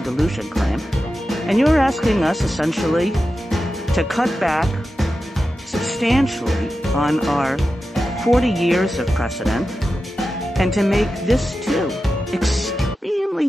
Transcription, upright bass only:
0.04 A#2
0.19 G2
0.40 muted upright bass stroke
0.56 C2
0.93 A#1
1.16 muted upright bass stroke
1.30 D2
1.51 F2
1.66 D2
1.88 muted upright bass stroke
2.03 A#1
2.25 muted upright bass stroke
2.40 A#1
2.78 D2
3.00 F2
3.14 D2
3.38 muted upright bass stroke
3.52 F2
3.74 muted upright bass stroke
3.88 D#2
4.10 muted upright bass stroke
4.25 G2
4.47 A#2
4.62 G2
4.84 muted upright bass stroke
4.99 D#2
5.21 muted upright bass stroke
5.36 D#2
5.58 muted upright bass stroke
5.73 G2
5.94 A#2
6.10 G2
6.31 muted upright bass stroke
6.47 D#2
6.68 muted upright bass stroke
6.84 A#1
7.07 muted upright bass stroke
7.21 D2
7.43 F2
7.59 D2
7.80 muted upright bass stroke
7.96 A#1
8.18 muted upright bass stroke
8.33 A#1
8.55 muted upright bass stroke
8.70 D2
8.93 F2
9.08 D2
9.29 muted upright bass stroke
9.44 A#1
9.66 muted upright bass stroke
9.82 F1
10.18 A1
10.41 C2
10.56 A1
10.78 muted upright bass stroke
10.93 F1
11.15 muted upright bass stroke
11.30 F1
11.53 muted upright bass stroke
11.68 A1
11.90 C2
12.05 A1
12.27 muted upright bass stroke
12.42 C2
12.79 A#1

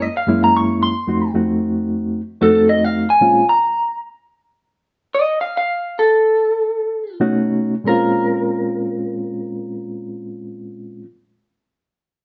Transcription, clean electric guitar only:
0.02 D#5
0.17 F5
0.44 A#5
0.57 C#6
0.83 C6
2.43 A4
2.69 D#5
2.85 F5
3.10 G#5
3.49 A#5
5.15 D#5
5.41 F5
5.57 F5
5.99 A4
7.88 A#4

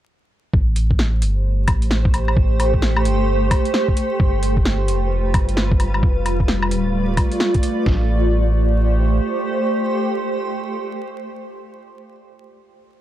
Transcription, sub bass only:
0.53 A1
1.22 G1
1.68 A1
2.36 A1
3.05 G1
4.20 G1
4.88 F1
5.34 G1
6.03 F1
6.71 D1
7.86 A1

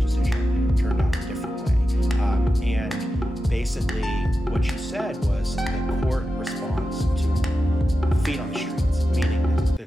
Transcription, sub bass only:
Already playing: A#1
0.33 A#1
0.56 A#1
1.00 D#2
1.67 A#1
2.11 A#1
2.33 A#1
3.45 F1
3.90 F1
4.11 F1
4.56 A1
5.23 F1
5.67 F1
5.88 F1
7.01 D2
7.44 D2
7.67 D2
8.11 G2
8.78 D2
9.22 D2
9.44 D2

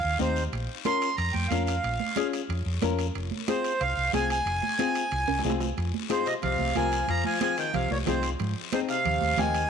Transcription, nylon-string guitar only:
0.19 C4 D#4 G4
0.85 C#4 F4 A#4
1.51 C#4 F4 A#4
2.17 C#4 F4 G#4
2.82 C#4 F4 A#4
3.48 C4 F4 G#4
4.13 C4 F4 G#4
4.79 C4 F4 G#4
5.45 C4 F4 G#4
6.09 C4 F4 G#4
6.76 C4 F4 A#4
7.41 C4 F4 G#4
8.06 C4 F4 G#4
8.73 C4 D#4 G#4
9.38 C4 D#4 G4

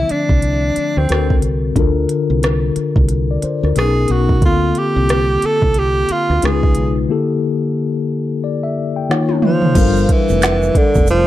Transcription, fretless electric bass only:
0.11 muted fretless electric bass stroke
0.30 C2
0.77 muted fretless electric bass stroke
0.97 D2
1.10 D2
1.44 C2
1.76 D2
2.30 C2
2.76 muted fretless electric bass stroke
2.96 C2
3.43 muted fretless electric bass stroke
3.63 D2
3.76 B1
4.10 B1
4.43 D2
4.96 C2
5.43 muted fretless electric bass stroke
5.63 C2
6.10 muted fretless electric bass stroke
6.30 D2
6.43 C#2
6.76 B1
9.76 G1
10.30 F1
10.76 muted fretless electric bass stroke
10.96 F1

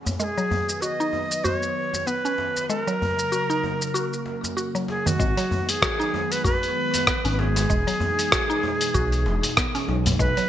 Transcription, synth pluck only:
Already playing: C#4
0.20 G#3
0.38 F#3
0.82 F#4
1.00 D#4
1.44 F#4
2.07 B3
2.25 C#4
2.70 G#3
2.87 F#3
3.32 F#4
3.50 D#4
3.94 F#4
4.57 F#4
4.75 F#3
5.06 D#3
5.19 G#3
5.37 F#3
5.82 F#4
6.00 D#4
6.44 F#4
7.07 B3
7.25 C#4
7.70 G#3
7.87 F#3
8.32 F#4
8.50 D#4
8.94 F#4
9.57 B3
9.75 C#4
10.19 G#3
10.37 F#3

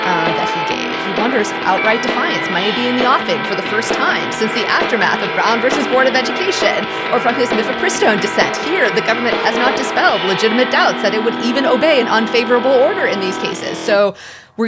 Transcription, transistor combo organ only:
Already playing: E4 A4 C5
0.69 E4 G4 B4
2.51 E4 G4 B4
6.14 E4 G4 B4
9.31 A#3 F4 A#4
9.74 B3 E4 G4

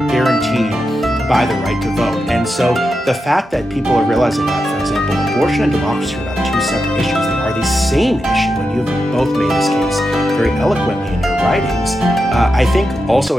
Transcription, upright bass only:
Already playing: D2
0.40 A1
1.03 C2
1.65 G1
2.28 F2
3.54 G1
4.16 D2
4.79 G1
5.42 D2
6.05 C2
6.68 G1
7.30 C2
7.62 C2
7.93 B1
8.25 A1
8.56 G1
9.18 D2
9.82 G1
10.44 D2
11.07 F1
11.38 G1
11.69 A1
12.00 B1
12.32 C2
12.95 G1

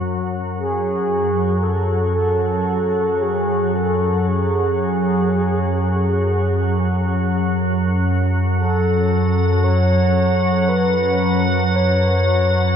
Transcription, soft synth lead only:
0.58 G#4
1.63 A4
2.13 A4
3.22 G#4
3.73 A4
4.28 G#4
8.56 A4
9.64 C#5
10.68 B4
11.76 C#5

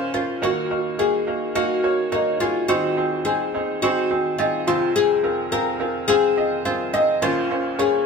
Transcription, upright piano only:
Already playing: A#1 A#2 C#4 F4 A#4 C5 D#5
0.14 C#4 F4 A#4 C5
0.42 D#2 D#3 A#3 D#4 F#4 A#4
0.71 A#3 D#4 F#4 A#4
0.99 A#3 D#4 F#4 G#4
1.27 A#3 D#4 F#4 A#4
1.55 A#3 D#4 F#4 A#4
1.84 A#3 D#4 F#4 C#5
2.12 A#3 D#4 F#4 A#4
2.41 A#3 D#4 F#4 G#4
2.69 D#2 D#3 C4 D#4 G#4 C5
2.97 C4 D#4 G#4 C5
3.26 C4 D#4 G#4 C5
3.54 C4 D#4 G#4 C5
3.83 C4 D#4 G#4 C5
4.11 C4 D#4 G#4 C5
4.39 C4 D#4 G#4 D#5
4.67 F1 F2 C4 F4 G#4 C5
5.23 C4 F4 G#4 A#4
5.52 C4 F4 G#4 A#4
5.80 C4 F4 G#4 A#4
6.09 C4 F4 G#4 C5
6.37 C4 F4 G#4 D#5
6.65 C4 F4 G#4 C5
6.93 C4 F4 G#4 D#5
7.22 A#1 A#2 C#4 F4 A#4 C5
7.51 C#4 F4 A#4 C5
7.78 C#4 F4 A#4 C#5

